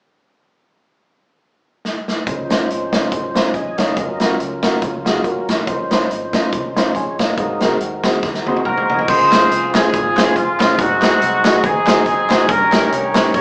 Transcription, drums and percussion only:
1.85 snare medium
2.08 snare medium
2.27 kick loud
2.27 closed hi-hat medium
2.50 snare loud
2.50 closed hi-hat medium
2.70 closed hi-hat medium
2.93 kick medium
2.93 snare loud
2.93 closed hi-hat medium
3.12 kick loud
3.12 closed hi-hat medium
3.36 snare loud
3.36 closed hi-hat medium
3.54 kick medium
3.54 closed hi-hat medium
3.78 kick medium
3.78 snare loud
3.78 closed hi-hat medium
3.97 kick loud
3.97 closed hi-hat medium
4.20 snare loud
4.20 closed hi-hat medium
4.40 closed hi-hat medium
4.63 kick medium
4.63 snare loud
4.63 closed hi-hat medium
4.82 kick loud
4.82 closed hi-hat medium
5.06 snare loud
5.06 closed hi-hat medium
5.24 kick medium
5.24 closed hi-hat medium
5.48 kick medium
5.48 snare loud
5.48 closed hi-hat medium
5.67 kick loud
5.67 closed hi-hat medium
5.91 snare loud
5.91 closed hi-hat medium
6.11 closed hi-hat medium
6.33 kick medium
6.33 snare loud
6.33 closed hi-hat medium
6.52 kick medium
6.52 closed hi-hat medium
6.77 snare loud
6.77 closed hi-hat medium
6.95 kick medium
6.95 closed hi-hat medium
7.19 kick medium
7.19 snare loud
7.19 closed hi-hat medium
7.38 kick loud
7.38 closed hi-hat medium
7.60 snare medium
7.60 closed hi-hat medium
7.80 closed hi-hat medium
8.04 kick medium
8.04 snare loud
8.04 closed hi-hat medium
8.23 kick loud
8.23 snare soft
8.34 snare medium
8.47 high tom medium
8.57 high tom medium
8.65 kick medium
8.65 mid tom medium
8.78 mid tom medium
8.90 floor tom medium
8.99 floor tom medium
9.08 kick loud
9.08 crash loud
9.32 snare loud
9.32 clap loud
9.32 closed hi-hat medium
9.51 closed hi-hat medium
9.75 snare loud
9.75 clap loud
9.75 closed hi-hat medium
9.94 kick loud
9.94 closed hi-hat medium
10.17 snare loud
10.17 clap loud
10.17 closed hi-hat medium
10.36 kick medium
10.36 closed hi-hat medium
10.60 kick medium
10.60 snare loud
10.60 clap medium
10.60 closed hi-hat medium
10.79 kick loud
10.79 closed hi-hat loud
11.02 snare loud
11.02 clap medium
11.02 closed hi-hat medium
11.22 closed hi-hat medium
11.45 snare loud
11.45 clap loud
11.45 closed hi-hat medium
11.64 kick loud
11.64 closed hi-hat medium
11.87 snare loud
11.87 clap loud
11.87 closed hi-hat medium
12.06 kick medium
12.06 closed hi-hat medium
12.30 kick medium
12.30 snare loud
12.30 clap medium
12.30 closed hi-hat medium
12.49 kick loud
12.49 closed hi-hat medium
12.72 snare loud
12.72 clap loud
12.72 closed hi-hat medium
12.92 closed hi-hat medium
13.15 snare loud
13.15 clap loud
13.15 closed hi-hat medium
13.34 kick loud
13.34 closed hi-hat medium

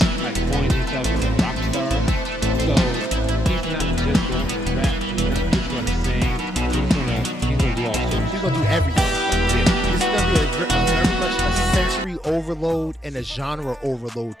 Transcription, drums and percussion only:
0.01 kick loud
0.01 snare loud
0.01 closed hi-hat medium
0.18 closed hi-hat soft
0.35 closed hi-hat medium
0.53 closed hi-hat soft
0.70 kick loud
0.70 closed hi-hat soft
0.87 closed hi-hat soft
1.04 closed hi-hat medium
1.22 closed hi-hat soft
1.39 kick loud
1.39 snare loud
1.39 closed hi-hat medium
1.56 closed hi-hat soft
1.73 closed hi-hat medium
1.91 closed hi-hat medium
2.08 kick loud
2.08 closed hi-hat medium
2.25 closed hi-hat soft
2.42 closed hi-hat medium
2.60 closed hi-hat soft
2.77 kick loud
2.77 snare loud
2.77 closed hi-hat medium
2.94 closed hi-hat soft
3.11 closed hi-hat medium
3.29 closed hi-hat soft
3.46 kick loud
3.46 closed hi-hat medium
3.63 closed hi-hat soft
3.80 closed hi-hat medium
3.98 closed hi-hat medium
4.15 kick loud
4.15 snare loud
4.15 closed hi-hat soft
4.32 closed hi-hat soft
4.49 closed hi-hat medium
4.67 closed hi-hat medium
4.84 kick loud
4.84 closed hi-hat medium
5.01 closed hi-hat soft
5.18 closed hi-hat medium
5.36 closed hi-hat medium
5.53 kick loud
5.53 snare loud
5.53 closed hi-hat medium
5.70 closed hi-hat soft
5.87 closed hi-hat medium
6.04 closed hi-hat medium
6.22 kick loud
6.22 closed hi-hat medium
6.39 closed hi-hat soft
6.56 closed hi-hat medium
6.73 closed hi-hat medium
6.91 kick loud
6.91 snare loud
6.91 closed hi-hat medium
7.08 closed hi-hat soft
7.25 closed hi-hat medium
7.42 closed hi-hat medium
7.60 kick loud
7.60 closed hi-hat medium
7.77 closed hi-hat soft
7.94 closed hi-hat medium
8.11 closed hi-hat medium
8.46 high tom medium
8.63 mid tom medium
8.80 mid tom medium
8.98 kick loud
8.98 closed hi-hat medium
8.98 crash loud
8.98 cabasa medium
9.15 closed hi-hat soft
9.15 cabasa soft
9.32 closed hi-hat loud
9.49 closed hi-hat medium
9.49 cabasa medium
9.66 kick loud
9.66 snare loud
9.66 closed hi-hat medium
9.66 cabasa medium
9.84 closed hi-hat soft
9.84 cabasa soft
10.01 closed hi-hat loud
10.18 closed hi-hat medium
10.18 cabasa medium
10.35 kick loud
10.35 closed hi-hat medium
10.35 cabasa medium
10.53 closed hi-hat soft
10.53 cabasa soft
10.70 closed hi-hat loud
10.87 closed hi-hat medium
10.87 cabasa medium
11.04 kick loud
11.04 snare loud
11.04 closed hi-hat medium
11.04 cabasa soft
11.22 closed hi-hat soft
11.22 cabasa soft
11.39 closed hi-hat loud
11.56 closed hi-hat medium
11.56 cabasa medium
11.73 kick loud
11.73 closed hi-hat medium
11.73 cabasa soft
11.91 closed hi-hat soft
11.91 cabasa soft

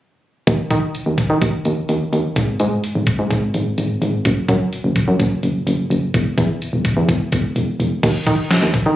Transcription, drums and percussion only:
0.47 kick medium
0.47 closed hi-hat medium
0.71 kick medium
0.71 closed hi-hat medium
0.95 closed hi-hat medium
1.18 kick medium
1.18 closed hi-hat medium
1.42 kick medium
1.42 closed hi-hat medium
1.65 closed hi-hat medium
1.89 closed hi-hat medium
2.13 closed hi-hat medium
2.36 kick loud
2.36 closed hi-hat medium
2.60 closed hi-hat medium
2.84 closed hi-hat medium
3.07 kick medium
3.07 closed hi-hat medium
3.31 kick medium
3.31 closed hi-hat medium
3.54 closed hi-hat medium
3.78 closed hi-hat medium
4.02 closed hi-hat medium
4.25 kick loud
4.25 closed hi-hat medium
4.49 kick medium
4.49 closed hi-hat medium
4.73 closed hi-hat medium
4.96 kick medium
4.96 closed hi-hat medium
5.20 kick medium
5.20 closed hi-hat medium
5.43 closed hi-hat medium
5.67 closed hi-hat medium
5.91 closed hi-hat medium
6.14 kick loud
6.14 closed hi-hat medium
6.38 kick medium
6.38 closed hi-hat medium
6.62 closed hi-hat medium
6.85 kick medium
6.85 closed hi-hat medium
7.09 kick medium
7.09 closed hi-hat medium
7.32 kick loud
7.32 closed hi-hat medium
7.56 closed hi-hat medium
7.80 closed hi-hat medium
8.03 kick loud
8.03 closed hi-hat medium
8.03 crash medium
8.27 kick medium
8.27 closed hi-hat medium
8.51 snare loud
8.51 closed hi-hat medium
8.74 kick loud
8.74 closed hi-hat medium

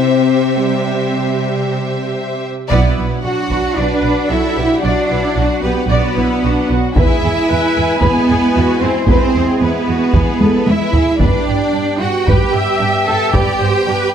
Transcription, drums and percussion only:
2.71 taiko soft
3.50 taiko soft
6.96 taiko medium
8.02 taiko medium
9.07 taiko medium
10.14 taiko medium
10.40 taiko high medium
10.67 taiko high medium
10.94 taiko low medium
11.20 taiko medium
12.28 taiko medium
13.33 taiko medium

